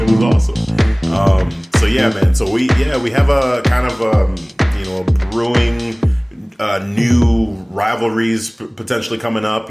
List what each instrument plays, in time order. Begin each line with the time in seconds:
Already playing: violin section A4 G5 C6
0.07 fingered electric bass A2, tine electric piano C3 G3 A3 B3 E4, open hi-hat, maracas
0.20 closed hi-hat, maracas
0.31 fingered electric bass A1, kick, closed hi-hat, maracas
0.43 muted fingered electric bass stroke, maracas
0.55 fingered electric bass A1, open hi-hat, maracas
0.68 fingered electric bass A1, closed hi-hat, maracas
0.79 fingered electric bass A2, kick, clap, closed hi-hat
1.03 fingered electric bass E2, open hi-hat, maracas
1.15 fingered electric bass A1, closed hi-hat, maracas
1.27 kick, closed hi-hat, maracas
1.39 fingered electric bass G1, clap, closed hi-hat, maracas
1.51 open hi-hat, maracas
1.64 closed hi-hat, maracas
1.74 kick, clap, closed hi-hat
1.98 fingered electric bass A2, open hi-hat, maracas
2.11 open hi-hat, maracas
2.22 kick, closed hi-hat, maracas
2.36 maracas
2.46 open hi-hat, maracas
2.59 closed hi-hat, maracas
2.70 kick, clap, closed hi-hat
2.94 open hi-hat, maracas
3.06 closed hi-hat, maracas
3.17 kick, closed hi-hat, maracas
3.30 closed hi-hat, maracas
3.41 open hi-hat, maracas
3.54 closed hi-hat, maracas
3.65 kick, clap, closed hi-hat
3.89 open hi-hat, maracas
4.02 closed hi-hat, maracas
4.13 kick, closed hi-hat
4.37 open hi-hat
4.50 closed hi-hat
4.60 kick, clap, closed hi-hat
4.73 closed hi-hat
4.85 open hi-hat
4.97 closed hi-hat
5.08 kick, closed hi-hat
5.21 clap, closed hi-hat
5.32 open hi-hat
5.45 closed hi-hat
5.55 kick, clap, closed hi-hat
5.80 open hi-hat
5.92 open hi-hat
6.03 kick
6.98 mid tom
7.11 floor tom
7.22 kick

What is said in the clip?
It was awesome. Um, so yeah, man. So we yeah we have a kind of um, you know a brewing uh, new rivalries p- potentially coming up.